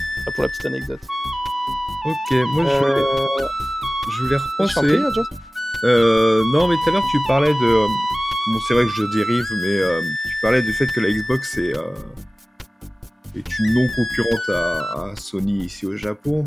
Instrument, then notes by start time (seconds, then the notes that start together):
tin whistle
Already playing: A6
1.09 C#6
1.33 B5
2.02 A5
2.25 B5
2.42 B5 C#6
2.59 A5 B5
2.83 D6
2.93 C#6
3.38 F#6
3.43 E6
3.83 C#6
4.04 E6
4.69 G#6
4.73 F#6
4.90 E6
5.55 F#6
5.98 E6
6.03 D6
6.40 C#6
6.62 B5
7.26 A5
7.39 C#6
7.47 B5
8.14 C#6
8.57 D6
9.01 E6
9.45 G#6
9.90 A6
13.51 A6
13.58 G#6
13.65 A6 B6
13.93 G#6
14.37 F#6
14.80 E6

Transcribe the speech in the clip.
pour la petite anecdote. Ok, moi je voulais, je voulais prie, repenser. Joss. Euh, non, mais tout à l'heure tu parlais de. Bon, c'est vrai que je dérive, mais tu parlais du fait que la Xbox est, est une non-concurrente à, à Sony ici au Japon.